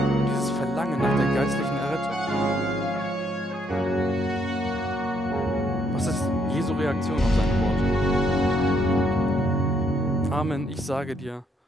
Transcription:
Already playing: C#2 F#3 A#3 F#4 C#5
0.98 C#2 C#3 F3 G#3 C#4 F4 G#4 C#5
1.60 F5
2.11 F#5
2.27 G#1 C#3 G#3 C#4 F4 F5
2.95 C#5
3.51 G#4
3.68 F#2 C#3 F#3 A#3 C#4 F#4
3.78 F#2
3.88 F#2
3.97 F#2
4.07 F#2
4.17 F#2
4.25 F#2
4.35 F#2
4.45 F#2 A#3
4.55 F#2
4.65 F#2
4.74 F#2
4.84 F#2
5.04 F#2
5.14 F#2
5.25 F#2
5.30 C#2 C#3 A#3 C#4
5.36 F#2
5.46 F#2
5.57 F#2
5.67 F#2
5.77 F#2
5.88 F#2
5.98 F#2 D#4
6.10 F#2
6.19 F#2 C#4
6.33 F#2
6.45 F#2
6.56 F#2
6.67 F#2
6.80 F#2
6.92 F#2
7.16 F#2 C#3 F#3 A#3 C#4 F#4 C#5, concert bass drum, crash
7.25 F#2
7.32 F#2
7.38 F#2
7.45 F#2
7.52 F#2
7.58 F#2
7.65 F#2
7.72 F#2
7.79 F#2
7.86 F#2
7.93 F#2
8.00 F#2
8.07 F#2
8.14 F#2
8.21 F#2
8.28 F#2
8.35 F#2
8.42 F#2
8.49 F#2
8.56 F#2
8.63 F#2
8.70 F#2
8.76 F#2
8.83 F#2
8.90 F#2
8.97 F#2
9.04 F#2
9.10 F#2
9.16 F#2
9.23 F#2
9.30 F#2
9.38 F#2
9.45 F#2
9.52 F#2
9.59 F#2
9.66 F#2
9.73 F#2
9.80 F#2
9.87 F#2
9.94 F#2
10.01 F#2
10.07 F#2
10.14 F#2
10.21 F#2

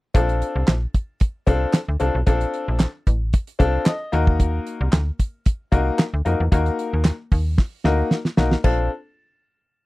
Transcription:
0.14 A#1 C4 D4 F4 A4, kick, closed hi-hat
0.29 closed hi-hat
0.42 closed hi-hat
0.56 C2
0.68 A#1, snare, clap, closed hi-hat
0.94 kick, closed hi-hat
1.20 kick, closed hi-hat
1.47 C2 C4 D4 F4 A4, kick, closed hi-hat
1.73 snare, clap, closed hi-hat
1.88 D2
2.00 C2 C4 D4 F4 A4, closed hi-hat
2.15 B1
2.27 A#1 C4 D4 F4 A4, kick, closed hi-hat
2.41 closed hi-hat
2.54 closed hi-hat
2.68 A#1
2.80 snare, clap, closed hi-hat
3.07 A1, kick, closed hi-hat
3.33 kick, closed hi-hat
3.47 closed hi-hat
3.59 C2 C4 D4 F4 A4, kick, closed hi-hat
3.86 D#5, snare, clap, closed hi-hat
4.12 D#2 A#3 D#4 F#4 A#4, closed hi-hat
4.27 kick
4.40 kick, closed hi-hat
4.67 closed hi-hat
4.81 C2
4.93 D2, snare, clap, closed hi-hat
5.19 kick, closed hi-hat
5.46 kick, closed hi-hat
5.72 C2 A#3 D#4 F#4 A#4, kick, closed hi-hat
5.99 snare, clap, closed hi-hat
6.14 D2
6.25 F2 A#3 D#4 F#4 A#4, closed hi-hat
6.40 E2
6.52 D#2 A#3 D#4 F#4 A#4, kick, closed hi-hat
6.66 closed hi-hat
6.79 closed hi-hat
6.93 D#2
7.05 snare, clap, closed hi-hat
7.32 D#2, kick, open hi-hat
7.58 kick, snare
7.84 D2 A#3 D#4 F#4 A#4, snare
8.11 snare
8.25 snare
8.37 B1 A#3 D#4 F#4 A#4, snare
8.52 snare
8.64 A#1 C4 D4 F4 A4, kick, crash

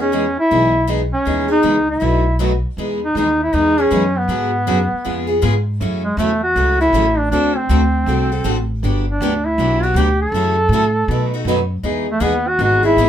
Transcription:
Already playing: E2
0.00 B3 C#4 D#4 G#4
0.12 E3 G#3 B3 D#4 G#4
0.40 E4
0.51 B1 E3 G#3 B3 D#4 G#4
0.87 E3 G#3 B3 D#4 G#4
1.13 C#4
1.25 D#2 E3 G#3 B3 D#4 G#4
1.48 B3 D#4 G#4
1.62 C#2 E3 G#3 B3 D#4 G#4
1.90 E4
2.00 B1 B2 F#3 A3 D#4 F#4 B4
2.39 B2 F#3 A3 D#4 F#4 B4
2.77 E2 E3 G#3 B3 D#4 G#4
3.05 D#4
3.15 D#2 E3 G#3 B3 D#4 G#4
3.43 E4
3.53 E2 E3 G#3 B3 D#4 G#4
3.78 B3 C#4 D#4 G#4
3.91 F#2 E3 G#3 B3 D#4 G#4
4.17 B3
4.28 G#2 D3 F#3 B3 F#4 G#4
4.67 F#2 D3 F#3 B3 F#4 G#4
4.93 muted upright bass stroke
5.05 F2 C#3 G#3 B3 F4 G#4
5.27 B3 F4 G#4
5.42 G#2 C#3 G#3 B3 F4 G#4
5.80 F#2 C#3 E3 F#3 A3 C#4 E4 F#4 A4
6.04 G#3
6.17 E2 C#3 E3 F#3 A3 C#4 E4 F#4 A4
6.44 F#4
6.56 C#2 C#3 E3 F#3 A3 C#4 E4 F#4 A4
6.81 A3 C#4 E4 F#4
6.93 A1 C#3 E3 F#3 A3 C#4 E4 F#4 A4
7.19 D4
7.31 D2 D3 A3 C4 D4 F#4 A4
7.56 C4
7.69 D2 D3 A3 C4 F#4 A4
8.06 C2 D3 A3 C4 F#4 A4
8.32 C4 F#4 A4
8.44 A1 D3 A3 C4 F#4 A4
8.83 G1 D3 F#3 B3 D4 G4
9.10 D4
9.21 D2 D3 F#3 B3 D4 G4
9.46 E4
9.58 B1 D3 F#3 B3 D4 G4
9.83 B3 D4 F#4 G4
9.94 D2 D3 F#3 B3 D4 G4
10.22 A4
10.32 F#2 C#3 E3 F#3 A3 C#4 E4 A4
10.36 F#4
10.69 A2 F#3 E4 A4
10.73 C#3 E3 A3 C#4 F#4
11.08 B2 F#3 A3 D#4 F#4 B4
11.34 A3 D#4 F#4
11.45 F#2 B2 F#3 A3 D#4 F#4 B4
11.83 E2 E3 G#3 B3 D#4 G#4
12.11 A3
12.20 D#2 E3 G#3 B3 D#4 G#4
12.48 F#4
12.59 G#1 E3 G#3 B3 D#4 G#4
12.63 F#4
12.83 B3 D#4 E4 G#4
12.97 A1 E3 G#3 B3 D#4 G#4

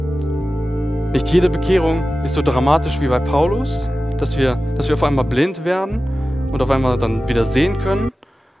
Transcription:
Already playing: D2 C4 D4 G4 A4
0.03 C5
0.17 F5
0.40 A1
1.16 A1
2.12 D2
2.88 D2
3.44 A1
3.82 A1
5.34 C4
5.87 G4
5.92 C2
6.02 A#4
6.48 G1
6.64 E5
7.24 G1

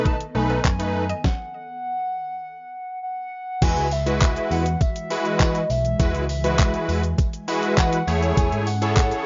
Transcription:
Already playing: B2 D#3 A3 B3 D#4 A4 B4
0.05 D#4 A5, kick, closed hi-hat
0.20 closed hi-hat
0.35 B1 A3 D#4 B4 G#5
0.50 B3, closed hi-hat
0.65 F#2, kick, clap, closed hi-hat
0.79 A3 D#4 B4, closed hi-hat
1.09 D#5, closed hi-hat
1.24 F#5, kick, snare
3.03 F#5
3.62 E2 E3 G#3 E4 F#4 B4 G#5, kick, closed hi-hat, crash, tambourine, shaker
3.77 C#2, closed hi-hat, shaker
3.91 E5, open hi-hat, tambourine, shaker
4.06 G#3 E4 F#4 B4, closed hi-hat, shaker
4.21 E5, kick, clap, closed hi-hat, tambourine, shaker
4.36 closed hi-hat, shaker
4.51 E2 F#5, open hi-hat, shaker
4.66 closed hi-hat, shaker
4.81 E5, kick, closed hi-hat, tambourine, shaker
4.96 closed hi-hat, shaker
5.10 G#3 E4 F#4 B4, open hi-hat, tambourine, shaker
5.25 D#5, closed hi-hat, shaker
5.40 E3, kick, clap, closed hi-hat, tambourine, shaker
5.55 closed hi-hat, shaker
5.70 B1 E5, open hi-hat, tambourine, shaker
5.85 closed hi-hat, shaker
5.99 E2 G#3 E4 F#4 B4 G#5, kick, closed hi-hat, tambourine, shaker
6.14 C#2, closed hi-hat, shaker
6.29 E5, open hi-hat, tambourine, shaker
6.44 G#3 E4 F#4 B4, closed hi-hat, shaker
6.59 kick, clap, closed hi-hat, tambourine, shaker
6.74 closed hi-hat, shaker
6.89 E2, open hi-hat, tambourine, shaker
7.03 closed hi-hat, shaker
7.18 kick, closed hi-hat, tambourine, shaker
7.33 closed hi-hat, shaker
7.48 G#3 E4 F#4 B4, open hi-hat, tambourine, shaker
7.63 closed hi-hat, shaker
7.78 E3 F#5, kick, clap, closed hi-hat, tambourine, shaker
7.93 closed hi-hat, shaker
8.07 E2 C#3 A3 C#4 E4 G#4 C#5, open hi-hat, tambourine, shaker
8.23 closed hi-hat, shaker
8.37 E2 G#5, kick, closed hi-hat, tambourine, shaker
8.52 G#2, closed hi-hat, shaker
8.67 F#5, open hi-hat, tambourine, shaker
8.82 E4 G#4 A4 C#5, closed hi-hat, shaker
8.96 kick, clap, closed hi-hat, tambourine, shaker
9.11 closed hi-hat, shaker

